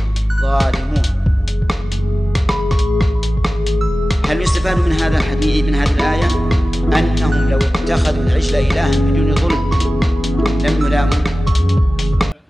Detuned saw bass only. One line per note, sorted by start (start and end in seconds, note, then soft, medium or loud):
0.00 0.62 G#1 loud
0.60 1.03 E1 medium
1.04 1.25 F#1 loud
1.26 2.78 F#1 medium
2.79 3.35 A1 medium
3.37 3.88 G#1 medium
3.89 4.75 E1 medium
4.77 6.29 F#1 loud
6.29 6.86 F#1 medium
6.87 7.63 G#1 loud
7.61 8.04 E1 medium
8.04 8.25 F#1 loud
8.27 9.79 F#1 loud
9.80 10.36 F#1 medium
10.38 11.13 G#1 loud
11.11 11.35 E1 medium
11.33 11.57 F#1 medium
11.55 11.76 F#2 loud
11.77 12.32 F#1 loud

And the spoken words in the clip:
ظالمون. هل يستفاد من هذا الحديث من هذه الآية؟ أنهم لو اتخذوا العجل إلها بدون ظلم لم يلاموا.